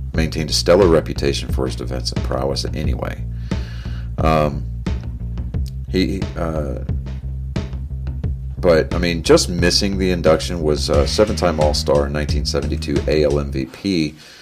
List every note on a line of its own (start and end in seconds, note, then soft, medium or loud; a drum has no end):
0.14 0.42 A#1 medium
0.14 kick medium
0.48 0.76 A#1 medium
0.82 1.09 A#1 medium
0.82 kick medium
0.82 snare loud
1.16 1.43 A#1 medium
1.16 floor tom medium
1.49 1.77 A#1 medium
1.49 kick medium
1.66 snare soft
1.83 2.11 A#1 medium
2.16 2.44 A#1 medium
2.16 kick medium
2.16 snare medium
2.33 floor tom medium
2.51 2.78 A#1 medium
2.67 floor tom medium
2.84 3.12 A#1 medium
2.84 kick loud
3.18 3.46 A#1 medium
3.51 3.79 A#1 medium
3.51 kick medium
3.51 snare loud
3.85 4.13 A#1 medium
3.85 floor tom medium
4.19 4.47 A#1 loud
4.19 kick loud
4.36 snare soft
4.53 4.80 A#1 medium
4.86 5.14 A#1 medium
4.86 kick medium
4.86 snare medium
5.03 floor tom soft
5.20 5.48 A#1 medium
5.38 floor tom medium
5.54 5.82 C2 medium
5.54 kick medium
5.88 6.16 C2 medium
6.21 6.49 C2 medium
6.21 kick loud
6.21 snare loud
6.55 6.83 C2 medium
6.55 floor tom soft
6.89 7.17 C2 loud
6.89 kick loud
7.06 snare soft
7.23 7.51 C2 medium
7.56 7.84 C2 medium
7.56 kick medium
7.56 snare medium
7.73 floor tom medium
7.90 8.18 C2 medium
8.07 floor tom medium
8.24 8.52 C2 medium
8.24 kick loud
8.57 8.85 C2 medium
8.91 9.19 C2 medium
8.91 kick loud
8.91 snare loud
9.25 9.53 C2 medium
9.25 floor tom medium
9.59 9.86 C2 medium
9.59 kick loud
9.93 10.21 C2 medium
9.93 floor tom medium
10.26 10.54 C2 medium
10.26 kick loud
10.26 snare loud
10.43 floor tom soft
10.60 10.88 C2 medium
10.77 floor tom medium
10.94 11.22 D#2 medium
10.94 kick loud
10.94 closed hi-hat medium
10.94 crash loud
11.27 11.56 D#2 loud
11.27 closed hi-hat medium
11.61 11.89 D#2 medium
11.61 kick loud
11.61 snare loud
11.61 closed hi-hat loud
11.95 12.23 C#2 medium
11.95 closed hi-hat medium
11.95 floor tom medium
12.29 12.57 D#2 loud
12.29 kick loud
12.29 closed hi-hat medium
12.62 12.90 D#2 medium
12.62 closed hi-hat medium
12.62 floor tom medium
12.96 13.24 C#2 loud
12.96 kick loud
12.96 snare loud
12.96 closed hi-hat medium
13.30 13.58 C#2 loud
13.30 closed hi-hat medium